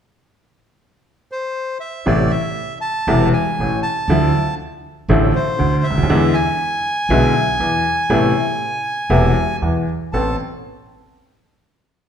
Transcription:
X:1
M:4/4
L:1/16
Q:1/4=119
K:Am
V:1 name="Bandoneon"
z8 z2 c4 e2 | d2 e4 a4 ^g4 a2- | a4 z6 c4 e2- | e2 ^g12- g2- |
^g12 z4 | a2 z12 z2 |]
V:2 name="Upright piano" clef=bass
z16 | [A,,,A,,C,E,A,E]2 z6 [E,,,E,,C,E,A,E]2 z2 [A,,,A,,]2 z2 | [D,,D,F,A,E]2 z6 [A,,,A,,D,F,A,E]2 z2 [D,,D,]2 z/2 ^C,,/2 D,,/2 ^D,,/2 | [E,,D,E,^G,B,E]2 z6 [B,,,B,,D,G,B,E]2 z2 [E,,E,]2 z2 |
[A,,,A,,C,A,B,E]2 z6 [E,,,E,,C,A,B,E]2 z2 [E,,E,]2 z2 | [A,,,B,CA]2 z12 z2 |]
V:3 name="Upright bass" clef=bass
z16 | A,,,3/2 z6 z/2 E,,,3/2 z2 z/2 A,,,3/2 z2 z/2 | D,,3/2 z6 z/2 A,,,3/2 z2 z/2 D,,3/2 z ^C,,/2 D,,/2 ^D,,/2 | E,,3/2 z6 z/2 B,,,3/2 z2 z/2 E,,3/2 z2 z/2 |
A,,,3/2 z6 z/2 E,,,3/2 z2 z/2 E,,3/2 z2 z/2 | A,,,2 z12 z2 |]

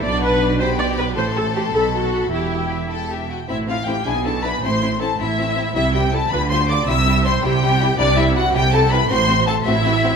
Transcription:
X:1
M:6/8
L:1/8
Q:3/8=107
K:Em
V:1 name="Violin section"
d f d b g b | c' a c' b a b | e g e g e g | [K:Am] e f g ^g a b |
c'2 a e3 | e g a b c' d' | e'2 c' g3 | [K:Clyd] d e f g a b |
c'2 a e3 |]
V:2 name="Viola section"
d B2 c d B | c A G A F2 | E3 z3 | [K:Am] E F G ^G A B |
c2 A E3 | E G A B c d | e2 c G3 | [K:Clyd] D E F G A B |
c2 A E3 |]
V:3 name="Violin section"
D3 G3 | A6 | G3 A G F | [K:Am] [CE] [CE] [CE] [DE] [DE] [DE] |
[CE] [CE] [CE] [CE] [CE] [CE] | [G,E] [G,E] [G,E] [G,F] [G,F] [G,F] | [G,E] [G,E] [G,E] [G,E] [G,E] [G,E] | [K:Clyd] [G,E] [G,E] [G,E] [G,E] [G,E] [G,E] |
[CF] [CF] [CF] [CF] [CF] [CF] |]
V:4 name="Cello section" clef=bass
B,,6 | A,,3 B,,3 | E,,4- E,, z | [K:Am] A,,3 B,,3 |
A,,3 A,,3 | C,3 D,3 | C,3 C,3 | [K:Clyd] C,3 C,3 |
A,,3 A,,3 |]
V:5 name="Double bass section" clef=bass
B,,,6 | A,,,3 B,,,3 | E,,,4- E,,, z | [K:Am] A,,,3 B,,,3 |
A,,,3 A,,,3 | C,,3 D,,3 | C,,3 C,,3 | [K:Clyd] C,,3 C,,3 |
A,,,3 A,,,3 |]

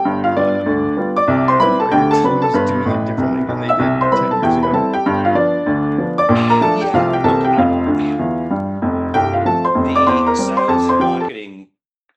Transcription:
X:1
M:4/4
L:1/8
Q:"Swing" 1/4=191
K:Gmix
V:1 name="Upright piano"
[Gg] [Ff] [Dd]4- [Dd] [dd']- | [dd'] [cc'] [Bb] [Aa] [Gg] [Aa] [Bb] [Aa] | [Bb]6- [Bb] [ee']- | [ee'] [cc'] [Bb] [Aa] [Gg] [Bb] [Aa] [Gg]- |
[Gg] [Ff] [Dd]4- [Dd] [dd']- | [K:F] [dd'] [Bb] [Aa] [Gg] [Ff] [Gg] [Aa] [Gg] | [Ff]6- [Ff] z | z2 [Gg] [Ff] [Aa] [cc']2 [dd'] |
[cc'] [Bb]2 [cc'] [Aa] [cc'] [Gg] [Aa] |]
V:2 name="Upright piano" clef=bass
[G,,,G,,]2 [G,B,F]2 [D,,D,]2 [G,B,F]2 | [C,,C,]2 [G,CE]2 [D,,D,]2 [^F,CD]2 | [G,,,G,,]2 [A,,,A,,]2 [C,,C,]2 [B,,,B,,]2 | [C,,C,]2 [G,CE]2 [E,,E,]2 [G,CE]2 |
[G,,,G,,]2 [F,B,]2 [D,,D,]2 [F,B,D]2 | [K:F] [B,,,B,,]2 [F,A,D]2 [C,,C,F,A,C]2 [C,,C,E,B,C]2 | [F,,,F,,]2 [D,,D,]2 [E,,E,]2 [G,,G,]2 | [F,,,F,,]2 [C,,,C,,]2 [F,A,C]2 [F,,,F,,]2 |
E,,2 [G,C]2 F,,2 [F,CF]2 |]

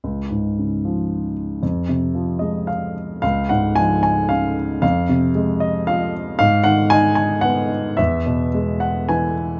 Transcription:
X:1
M:3/4
L:1/8
Q:1/4=113
K:Db
V:1 name="Grand piano"
z6 | z3 e f2 | f g a a f2 | f2 z e f2 |
f g a a g2 | =e2 z g ^g2 |]
V:2 name="Grand piano" clef=bass
D,, A,, D, F,3 | F,, C, F, A,3 | D,, A,, F,2 D,2 | F,, C, A,2 F,2 |
A,, E, E2 _C2 | =E,, =B,, ^G,2 =E,2 |]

